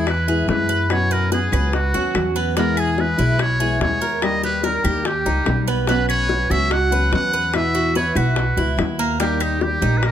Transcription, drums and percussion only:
0.07 high bongo medium
0.07 claves medium
0.28 high bongo soft
0.49 high bongo medium
0.49 low bongo medium
0.69 high bongo soft
0.90 high bongo medium
0.90 claves medium
1.11 high bongo soft
1.32 high bongo medium
1.52 high bongo soft
1.52 claves medium
1.73 high bongo medium
1.94 high bongo soft
2.15 high bongo medium
2.15 low bongo medium
2.15 claves medium
2.57 high bongo medium
2.77 claves medium
2.98 high bongo medium
3.19 high bongo soft
3.39 high bongo medium
3.39 claves medium
3.60 high bongo soft
3.81 high bongo medium
3.81 low bongo medium
4.02 high bongo soft
4.22 high bongo medium
4.22 claves medium
4.43 high bongo soft
4.63 high bongo medium
4.84 high bongo soft
4.84 claves medium
5.05 high bongo medium
5.26 high bongo soft
5.46 high bongo medium
5.46 low bongo medium
5.46 claves medium
5.87 high bongo medium
6.09 claves medium
6.29 high bongo medium
6.51 high bongo soft
6.71 high bongo medium
6.71 claves medium
6.92 high bongo soft
7.13 high bongo medium
7.13 low bongo medium
7.33 high bongo soft
7.54 high bongo medium
7.54 claves medium
7.75 high bongo soft
7.96 high bongo medium
8.16 high bongo soft
8.16 claves medium
8.36 high bongo medium
8.57 high bongo soft
8.79 high bongo medium
8.79 low bongo medium
8.79 claves medium
9.20 high bongo medium
9.41 claves medium
9.61 high bongo medium
9.82 high bongo soft
10.03 high bongo medium
10.03 claves medium

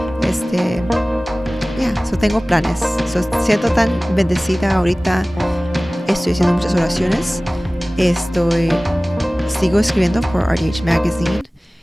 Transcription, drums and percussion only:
0.08 darbuka tek soft
0.22 snare loud
0.22 closed hi-hat medium
0.22 darbuka tek medium
0.42 closed hi-hat soft
0.42 darbuka tek soft
0.58 closed hi-hat medium
0.58 darbuka tek medium
0.78 darbuka tek soft
0.92 kick loud
0.92 closed hi-hat medium
0.92 darbuka tek medium
1.11 darbuka tek soft
1.26 closed hi-hat medium
1.26 darbuka tek medium
1.46 snare medium
1.46 darbuka tek soft
1.46 darbuka dum medium
1.61 snare loud
1.61 closed hi-hat medium
1.61 darbuka tek medium
1.80 darbuka tek soft
1.96 kick loud
1.96 closed hi-hat medium
1.96 darbuka tek loud
2.14 kick medium
2.14 darbuka tek soft
2.30 closed hi-hat medium
2.30 darbuka tek medium
2.49 snare soft
2.49 darbuka tek soft
2.64 closed hi-hat medium
2.64 darbuka tek loud
2.82 closed hi-hat soft
2.82 darbuka tek soft
2.98 snare loud
2.98 closed hi-hat medium
2.98 darbuka tek medium
3.18 darbuka tek soft
3.33 kick medium
3.33 closed hi-hat medium
3.33 darbuka tek medium
3.51 snare loud
3.51 closed hi-hat medium
3.51 darbuka tek soft
3.67 kick loud
3.67 closed hi-hat medium
3.67 darbuka tek medium
3.86 snare soft
3.86 darbuka tek soft
4.01 closed hi-hat medium
4.01 darbuka tek medium
4.20 darbuka tek soft
4.20 darbuka dum medium
4.36 snare loud
4.36 closed hi-hat medium
4.36 darbuka tek medium
4.54 closed hi-hat soft
4.54 darbuka tek soft
4.70 kick loud
4.70 closed hi-hat medium
4.70 darbuka tek loud
4.89 kick loud
4.89 darbuka tek soft
5.05 closed hi-hat medium
5.05 darbuka tek medium
5.05 darbuka dum medium
5.24 closed hi-hat soft
5.24 darbuka tek soft
5.40 kick medium
5.40 closed hi-hat medium
5.40 darbuka tek loud
5.58 darbuka tek soft
5.74 snare loud
5.74 closed hi-hat medium
5.74 darbuka tek medium
5.93 closed hi-hat soft
5.93 darbuka tek soft
6.09 closed hi-hat medium
6.09 darbuka tek medium
6.28 darbuka tek soft
6.43 kick loud
6.43 closed hi-hat medium
6.43 darbuka tek medium
6.62 darbuka tek soft
6.78 closed hi-hat medium
6.78 darbuka tek medium
6.96 snare medium
6.96 darbuka tek soft
6.96 darbuka dum medium
7.12 snare loud
7.12 closed hi-hat medium
7.12 darbuka tek soft
7.32 darbuka tek soft
7.46 kick medium
7.46 closed hi-hat medium
7.46 darbuka tek medium
7.65 kick medium
7.65 darbuka tek soft
7.81 closed hi-hat medium
7.81 darbuka tek soft
7.99 snare soft
7.99 darbuka tek soft
8.16 closed hi-hat medium
8.16 darbuka tek medium
8.34 closed hi-hat soft
8.34 darbuka tek soft
8.51 closed hi-hat medium
8.51 darbuka tek medium
8.69 snare loud
8.69 darbuka tek soft
8.85 kick medium
8.85 closed hi-hat medium
8.85 darbuka tek medium
9.04 closed hi-hat soft
9.04 darbuka tek soft
9.20 kick loud
9.20 closed hi-hat medium
9.20 darbuka tek soft
9.38 snare medium
9.38 darbuka tek soft
9.54 closed hi-hat medium
9.54 darbuka tek medium
9.73 darbuka tek soft
9.73 darbuka dum medium
9.89 snare loud
9.89 closed hi-hat medium
9.89 darbuka tek soft
10.07 closed hi-hat soft
10.07 darbuka tek soft
10.23 kick loud
10.23 closed hi-hat medium
10.23 darbuka tek medium
10.41 kick loud
10.41 darbuka tek soft
10.57 closed hi-hat medium
10.57 darbuka tek medium
10.57 darbuka dum medium
10.75 closed hi-hat soft
10.75 darbuka tek soft
10.91 kick medium
10.91 closed hi-hat medium
10.91 darbuka tek medium
11.10 darbuka tek soft
11.25 snare loud
11.25 closed hi-hat loud
11.25 darbuka tek medium

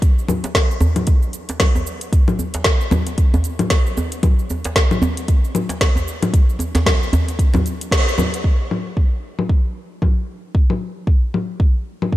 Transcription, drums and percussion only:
0.02 kick loud
0.02 closed hi-hat medium
0.02 cabasa soft
0.19 cabasa soft
0.28 djembe tone medium
0.28 low conga medium
0.28 cabasa medium
0.43 closed hi-hat soft
0.43 djembe slap medium
0.43 djembe tone soft
0.43 cabasa soft
0.55 kick loud
0.55 snare loud
0.55 closed hi-hat medium
0.55 cabasa soft
0.71 cabasa soft
0.81 djembe slap medium
0.81 djembe tone medium
0.81 djembe bass medium
0.81 cabasa medium
0.96 closed hi-hat soft
0.96 low conga medium
0.96 cabasa soft
1.07 kick loud
1.07 closed hi-hat medium
1.07 cabasa soft
1.22 cabasa soft
1.33 closed hi-hat soft
1.33 cabasa medium
1.49 closed hi-hat soft
1.49 djembe slap medium
1.49 cabasa soft
1.60 kick loud
1.60 snare loud
1.60 closed hi-hat medium
1.60 low conga medium
1.60 cabasa soft
1.75 djembe slap soft
1.75 djembe tone medium
1.75 cabasa soft
1.87 cabasa medium
2.01 closed hi-hat soft
2.01 cabasa soft
2.13 kick loud
2.13 closed hi-hat medium
2.13 cabasa soft
2.28 low conga medium
2.28 cabasa soft
2.39 djembe tone medium
2.39 cabasa medium
2.54 closed hi-hat soft
2.54 djembe slap medium
2.54 djembe tone soft
2.54 cabasa soft
2.64 kick loud
2.64 snare loud
2.64 closed hi-hat medium
2.64 cabasa soft
2.81 cabasa soft
2.91 djembe slap medium
2.91 low conga medium
2.91 djembe bass medium
2.91 cabasa medium
3.07 closed hi-hat soft
3.07 djembe slap soft
3.07 cabasa soft
3.18 kick loud
3.18 closed hi-hat medium
3.18 cabasa soft
3.34 djembe slap medium
3.34 djembe bass medium
3.34 cabasa soft
3.44 closed hi-hat soft
3.44 cabasa medium
3.59 closed hi-hat soft
3.59 low conga medium
3.59 cabasa soft
3.70 kick loud
3.70 snare medium
3.70 closed hi-hat medium
3.70 cabasa soft
3.86 cabasa soft
3.97 djembe tone medium
3.97 cabasa medium
4.12 closed hi-hat soft
4.12 cabasa soft
4.23 kick loud
4.23 closed hi-hat medium
4.23 low conga medium
4.23 cabasa soft
4.39 cabasa soft
4.50 djembe tone medium
4.50 cabasa medium
4.65 closed hi-hat soft
4.65 djembe slap medium
4.65 djembe tone soft
4.65 cabasa soft
4.76 kick loud
4.76 snare loud
4.76 closed hi-hat medium
4.76 cabasa soft
4.91 low conga medium
4.91 cabasa soft
5.02 djembe slap medium
5.02 djembe tone medium
5.02 djembe bass medium
5.02 cabasa medium
5.17 closed hi-hat soft
5.17 cabasa soft
5.28 kick loud
5.28 closed hi-hat medium
5.28 cabasa soft
5.44 cabasa soft
5.55 closed hi-hat soft
5.55 low conga medium
5.55 cabasa medium
5.69 closed hi-hat soft
5.69 djembe slap medium
5.69 cabasa soft
5.81 kick medium
5.81 snare medium
5.81 closed hi-hat medium
5.81 cabasa soft
5.96 djembe slap soft
5.96 djembe tone medium
5.96 cabasa soft
6.08 cabasa medium
6.23 closed hi-hat soft
6.23 low conga medium
6.23 cabasa soft
6.34 kick loud
6.34 closed hi-hat medium
6.34 cabasa soft
6.49 cabasa soft
6.59 closed hi-hat soft
6.59 djembe tone medium
6.59 cabasa medium
6.75 snare soft
6.75 closed hi-hat soft
6.75 djembe slap medium
6.75 djembe tone soft
6.75 djembe bass medium
6.75 cabasa soft
6.86 kick loud
6.86 snare loud
6.86 closed hi-hat medium
6.86 low conga medium
6.86 cabasa soft
7.03 cabasa soft
7.13 closed hi-hat soft
7.13 djembe slap medium
7.13 djembe tone medium
7.13 djembe bass medium
7.13 cabasa medium
7.28 closed hi-hat soft
7.28 djembe slap soft
7.28 cabasa soft
7.39 kick loud
7.39 closed hi-hat medium
7.39 cabasa soft
7.54 djembe slap medium
7.54 djembe bass medium
7.54 low conga medium
7.54 cabasa soft
7.66 closed hi-hat soft
7.66 cabasa medium
7.81 closed hi-hat soft
7.81 cabasa soft
7.91 kick loud
7.91 snare loud
7.91 closed hi-hat medium
7.91 cabasa soft
8.08 cabasa soft
8.18 djembe tone medium
8.18 low conga medium
8.18 cabasa medium
8.34 closed hi-hat soft
8.34 cabasa soft
8.44 kick medium
8.71 low conga medium
8.97 kick medium
9.39 low conga medium
9.49 kick medium
10.02 kick medium
10.02 low conga medium
10.55 kick loud
10.70 low conga medium
11.07 kick loud
11.34 low conga medium
11.60 kick medium
12.02 low conga medium
12.12 kick medium

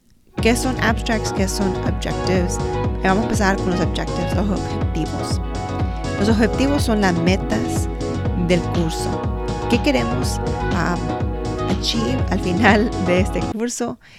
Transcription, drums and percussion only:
0.38 kick loud
0.38 closed hi-hat medium
0.38 tambourine medium
0.52 tambourine soft
0.63 open hi-hat loud
0.63 high conga medium
0.77 closed hi-hat medium
0.77 tambourine medium
0.87 kick loud
0.87 closed hi-hat medium
0.87 tambourine medium
1.01 tambourine soft
1.12 open hi-hat loud
1.26 closed hi-hat medium
1.26 tambourine medium
1.26 low conga medium
1.36 kick loud
1.36 closed hi-hat soft
1.36 tambourine medium
1.51 tambourine soft
1.60 open hi-hat loud
1.60 low conga medium
1.74 closed hi-hat medium
1.74 tambourine medium
1.85 kick loud
1.85 closed hi-hat medium
1.85 tambourine medium
1.99 tambourine soft
2.10 open hi-hat loud
2.10 high conga medium
2.24 closed hi-hat medium
2.24 tambourine medium
2.35 kick loud
2.35 closed hi-hat medium
2.35 tambourine medium
2.49 tambourine soft
2.59 kick medium
2.59 open hi-hat loud
2.59 high conga medium
2.73 closed hi-hat medium
2.73 tambourine medium
2.84 kick loud
2.84 closed hi-hat medium
2.84 tambourine medium
2.98 tambourine soft
3.09 open hi-hat loud
3.22 closed hi-hat medium
3.22 tambourine medium
3.22 low conga medium
3.33 kick loud
3.33 closed hi-hat soft
3.48 tambourine soft
3.58 open hi-hat loud
3.58 low conga medium
3.72 closed hi-hat medium
3.72 tambourine medium
3.83 kick loud
3.83 open hi-hat medium
3.83 tambourine medium
3.96 tambourine soft
4.07 open hi-hat loud
4.07 high conga medium
4.21 closed hi-hat medium
4.21 tambourine medium
4.32 kick loud
4.32 closed hi-hat soft
4.46 tambourine soft
4.56 open hi-hat loud
4.56 high conga medium
4.70 closed hi-hat medium
4.70 tambourine medium
4.81 kick loud
4.81 closed hi-hat soft
4.81 tambourine medium
4.95 tambourine soft
5.06 open hi-hat loud
5.19 closed hi-hat medium
5.19 tambourine medium
5.19 low conga medium
5.30 kick loud
5.30 closed hi-hat soft
5.30 tambourine medium
5.44 tambourine soft
5.54 open hi-hat loud
5.54 low conga medium
5.68 closed hi-hat medium
5.68 tambourine medium
5.80 kick loud
5.80 closed hi-hat soft
5.80 tambourine medium
5.92 tambourine soft
6.04 open hi-hat loud
6.04 high conga medium
6.18 closed hi-hat medium
6.18 tambourine medium
6.29 kick loud
6.29 closed hi-hat soft
6.29 tambourine medium
6.43 open hi-hat medium
6.43 tambourine soft
6.53 kick medium
6.53 open hi-hat loud
6.53 high conga medium
6.67 closed hi-hat medium
6.67 tambourine medium
6.78 kick loud
6.78 closed hi-hat soft
6.91 tambourine soft
7.03 open hi-hat loud
7.16 closed hi-hat medium
7.16 tambourine medium
7.16 low conga medium
7.27 kick loud
7.27 closed hi-hat soft
7.27 tambourine medium
7.40 tambourine soft
7.40 high conga medium
7.51 open hi-hat loud
7.51 low conga medium
7.65 closed hi-hat medium
7.65 tambourine medium
7.76 kick loud
7.76 open hi-hat medium
7.89 tambourine soft
8.00 open hi-hat loud
8.00 high conga medium
8.14 closed hi-hat medium
8.14 tambourine medium
8.25 kick loud
8.25 closed hi-hat medium
8.25 tambourine medium
8.38 tambourine soft
8.49 open hi-hat loud
8.49 high conga medium
8.63 closed hi-hat medium
8.63 tambourine medium
8.74 kick loud
8.74 snare loud
8.74 closed hi-hat soft
8.74 tambourine medium
8.89 tambourine soft
8.99 open hi-hat loud
9.12 closed hi-hat medium
9.12 tambourine medium
9.12 low conga medium
9.24 kick loud
9.24 closed hi-hat soft
9.24 tambourine medium
9.37 tambourine soft
9.48 snare medium
9.48 open hi-hat loud
9.48 low conga medium
9.61 closed hi-hat medium
9.61 tambourine medium
9.73 kick loud
9.73 snare loud
9.73 closed hi-hat soft
9.87 tambourine soft
9.97 open hi-hat loud
9.97 high conga medium
10.11 closed hi-hat medium
10.11 tambourine medium
10.22 kick loud
10.22 closed hi-hat soft
10.22 tambourine medium
10.36 tambourine soft
10.47 kick medium
10.47 open hi-hat loud
10.47 high conga medium
10.60 closed hi-hat medium
10.60 tambourine medium
10.71 kick loud
10.71 snare loud
10.71 closed hi-hat medium
10.85 tambourine soft
10.96 open hi-hat loud
11.09 closed hi-hat medium
11.09 tambourine medium
11.09 low conga medium
11.20 kick loud
11.20 closed hi-hat soft
11.20 tambourine medium
11.35 tambourine soft
11.45 open hi-hat loud
11.45 low conga medium
11.58 closed hi-hat medium
11.58 tambourine medium
11.70 kick loud
11.70 snare loud
11.70 open hi-hat medium
11.83 tambourine soft
11.94 open hi-hat loud
11.94 high conga medium
12.08 closed hi-hat medium
12.08 tambourine medium
12.18 kick loud
12.18 closed hi-hat medium
12.18 tambourine medium
12.33 tambourine soft
12.43 open hi-hat loud
12.43 high conga medium
12.57 closed hi-hat medium
12.57 tambourine medium
12.67 kick loud
12.67 snare loud
12.67 closed hi-hat medium
12.67 tambourine medium
12.83 tambourine soft
12.92 open hi-hat loud
13.06 closed hi-hat medium
13.06 tambourine medium
13.06 low conga medium
13.16 kick loud
13.16 closed hi-hat medium
13.16 tambourine medium
13.30 tambourine soft
13.41 snare medium
13.41 open hi-hat loud
13.41 low conga medium

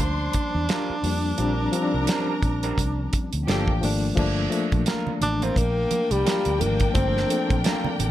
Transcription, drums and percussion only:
0.00 closed hi-hat medium
0.33 kick medium
0.33 closed hi-hat medium
0.69 snare loud
0.69 closed hi-hat medium
1.04 open hi-hat soft
1.38 closed hi-hat medium
1.73 closed hi-hat medium
2.07 snare loud
2.07 closed hi-hat medium
2.43 kick medium
2.43 closed hi-hat medium
2.63 closed hi-hat soft
2.78 kick medium
2.78 closed hi-hat medium
3.13 kick medium
3.13 closed hi-hat medium
3.33 closed hi-hat soft
3.48 snare medium
3.48 closed hi-hat medium
3.68 kick medium
3.83 open hi-hat medium
4.17 kick loud
4.17 crash medium
4.52 closed hi-hat medium
4.72 kick medium
4.72 closed hi-hat soft
4.72 high conga medium
4.86 snare loud
4.86 closed hi-hat medium
4.86 muted conga soft
5.07 low conga medium
5.22 closed hi-hat medium
5.22 muted conga soft
5.22 low conga medium
5.42 closed hi-hat soft
5.42 high conga medium
5.56 kick medium
5.56 closed hi-hat medium
5.56 muted conga soft
5.91 closed hi-hat medium
5.91 high conga medium
6.11 closed hi-hat soft
6.27 snare loud
6.27 closed hi-hat medium
6.27 muted conga soft
6.45 closed hi-hat soft
6.61 closed hi-hat soft
6.61 muted conga soft
6.61 low conga medium
6.80 kick medium
6.80 closed hi-hat soft
6.80 high conga medium
6.95 kick loud
6.95 closed hi-hat medium
7.17 snare soft
7.30 closed hi-hat medium
7.50 kick loud
7.50 closed hi-hat soft
7.50 high conga medium
7.64 snare loud
7.64 closed hi-hat medium
7.64 muted conga soft
7.84 low conga medium
7.99 closed hi-hat medium
7.99 low conga medium

